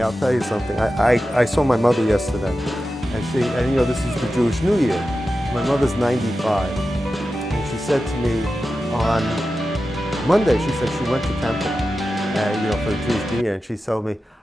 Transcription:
<<
  \new Staff \with { instrumentName = "Clean electric guitar" } { \time 4/4 \key g \major \tempo 4 = 161 r4 g''4 g''8. e''8. d''8~ | d''4 b'8 d''8 b'8 a'4 r8 | r4 e''4 e''8. c''8. b'8 | r4 g''4 g''8. e''8. d''8 |
r4 d''4 d''8. b'8. g'8 | a'2~ a'8 c''8 d''4 | e''4 e''8 d''8 b'8 b'8 a'8 g'8 | b'4. d''4 e''8 fis''4 |
g''4 g''8 fis''8 d''8 d''8 c''8 b'8 | }
  \new Staff \with { instrumentName = "Clean electric guitar" } { \time 4/4 \key g \major g8 b8 fis'8 d'8 g8 d'8 b8 fis'8 | g8 b8 fis'8 d'8 g8 d'8 b8 fis'8 | e8 b8 g'8 d'8 e8 d'8 b8 g'8 | e8 b8 g'8 d'8 e8 d'8 b8 g8 |
g8 b8 fis'8 d'8 g8 d'8 b8 fis'8 | d8 a8 fis'8 d'8 fis8 d'8 a8 fis'8 | <e b d' g'>8 <b d' g'>8 <e b d' g'>8 <e b d' g'>8 <e b d' g'>8 <b d' g'>8 <e b d' g'>8 <b d' g'>8 | <e b d' g'>8 <b d' g'>8 <e b d' g'>8 <e b d' g'>8 <e b d' g'>8 <b d' g'>8 <e b d' g'>8 <g b d' fis'>8 |
<g b d' fis'>8 <b d' fis'>8 <g b d' fis'>8 <g b d' fis'>8 <g b d' fis'>8 <b d' fis'>8 <g b d' fis'>8 <b d' fis'>8 | }
  \new Staff \with { instrumentName = "Overdriven electric guitar" } { \clef bass \time 4/4 \key g \major r1 | r1 | <e, b, e g e' g'>2 <e, b, e g e' g'>2 | <e, b, e g e' g'>2 <e, b, e g e' g'>4. <g, d g b d' g'>8~ |
<g, d g b d' g'>4. <g, d g b d'>2 r8 | <d a d' fis'>2 <d a d' fis'>2 | e,8 g8 e8 d'8 g8 d'8 g8 e8 | e,8 g8 e8 d'8 g8 d'8 g8 g8 |
g8 b8 g8 d'8 b8 d'8 b8 g8 | }
  \new Staff \with { instrumentName = "Picked electric bass" } { \clef bass \time 4/4 \key g \major g,8 g,4. d,2 | g,8 g,4. d,2 | e,8 e,4. b,,2 | e,8 e,4. b,,4. g,8~ |
g,8 g,4. d,2 | d,8 d,4. a,,4 d,8 e,8 | e,2 b,,2 | e8 d,4. e,8 d,4 g,8 |
g,2 d,2 | }
  \new DrumStaff \with { instrumentName = "Drums" } \drummode { \time 4/4 hho8 hho8 <hho sn>8 <hho bd>8 <hho bd>8 <hho bd>8 <hho sn>8 hho8 | <hho bd>8 hho8 <hho sn>8 <hho bd>8 <hho bd>8 <hho bd>16 sn16 <hho sn>8 hho8 | <hho bd>8 hho8 <hho sn>8 <hho bd>8 <hho bd>8 <hho bd>8 <hho sn>8 hho8 | <hho bd>8 hho8 <hho sn>8 <hho bd>8 <hho bd>8 <hho bd>16 sn16 <hho sn>8 <hho bd>8 |
hho8 hho8 <hho sn>8 <hho bd>8 <hho bd>8 <hho bd>8 <hho sn>8 hho8 | <hho bd>8 hho8 <hho sn>8 <hho bd>8 <hho bd>8 <hho bd>8 <hho sn>8 hho8 | <cymc bd>8 cymr16 sn16 <cymr sn>8 cymr8 <bd cymr>8 cymr8 <cymr sn>8 cymr8 | <bd cymr>8 cymr8 <cymr sn>8 cymr8 <bd cymr>8 cymr8 <cymr sn>8 <bd cymr>8 |
cymr8 <cymr sn>8 <cymr sn>8 cymr8 <bd cymr>8 cymr8 <cymr sn>8 cymr8 | }
>>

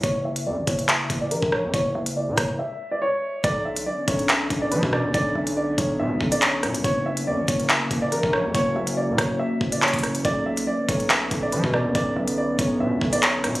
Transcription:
<<
  \new Staff \with { instrumentName = "Upright piano" } { \time 4/4 \key b \minor \tempo 4 = 141 cis''8 e''8 d''8 cis''8 e''8. d''16 ais'8 cis''8 | cis''8 e''8 d''8 cis''8 e''8. d''16 cis''4 | d''8 e''8 d''8 cis''8 e''8. d''16 b'8 d''8 | d''8 e''8 d''8 cis''8 e''8. d''16 cis''4 |
cis''8 e''8 d''8 cis''8 e''8. d''16 ais'8 cis''8 | cis''8 e''8 d''8 cis''8 e''8. d''16 cis''4 | d''8 e''8 d''8 cis''8 e''8. d''16 b'8 d''8 | d''8 e''8 d''8 cis''8 e''8. d''16 cis''4 | }
  \new Staff \with { instrumentName = "Ambient pad" } { \time 4/4 \key b \minor << { r1 | r1 | cis'1~ | cis'1 |
cis'1~ | cis'1~ | cis'1~ | cis'1 | } \\ { r1 | r1 | <d b>1~ | <d b>1 |
<fis ais>1~ | <fis ais>1 | <d b>1~ | <d b>1 | } >> }
  \new Staff \with { instrumentName = "808-style bass" } { \clef bass \time 4/4 \key b \minor fis,,4 fis,16 fis,,16 fis,,4 fis,,8 ais,,16 ais,,8 fis,16 | fis,,8 fis,,8. ais,16 fis,,8 r2 | b,,4 r8 b,,4 b,,8 fis16 b,8 d,16 | b,,8 b,,4 b,,8 b,16 b,,16 b,,4 b,16 b,,16 |
fis,,4 fis,16 fis,,16 fis,,4 fis,,8 ais,,16 ais,,8 fis,16 | fis,,8 fis,,8. ais,16 fis,,8 r8 fis,,8. fis,,8. | b,,4 r8 b,,4 b,,8 fis16 b,8 d,16 | b,,8 b,,4 b,,8 b,16 b,,16 b,,4 b,16 b,,16 | }
  \new DrumStaff \with { instrumentName = "Drums" } \drummode { \time 4/4 <hh bd>8. hh16 r8 <hh bd>16 hh16 <hc hh>8 <hh bd>8 hh16 bd16 ss8 | <hh bd>8. hh16 r8 <hh bd ss>8 r4 r4 | <hh bd>8. hh16 r8 <hh bd>16 hh16 <hc hh>8 <hh bd>8 hh16 bd16 ss8 | <hh bd>8. hh16 r8 <hh bd>8 r8 bd16 hh16 <hc hh>8 <hh ss>16 hh16 |
<hh bd>8. hh16 r8 <hh bd>16 hh16 <hc hh>8 <hh bd>8 hh16 bd16 ss8 | <hh bd>8. hh16 r8 <hh bd ss>8 r8 bd16 hh16 <hc hh>32 hh32 <hh bd>32 hh32 <hh ss>16 hh16 | <hh bd>8. hh16 r8 <hh bd>16 hh16 <hc hh>8 <hh bd>8 hh16 bd16 ss8 | <hh bd>8. hh16 r8 <hh bd>8 r8 bd16 hh16 <hc hh>8 <hh ss>16 hh16 | }
>>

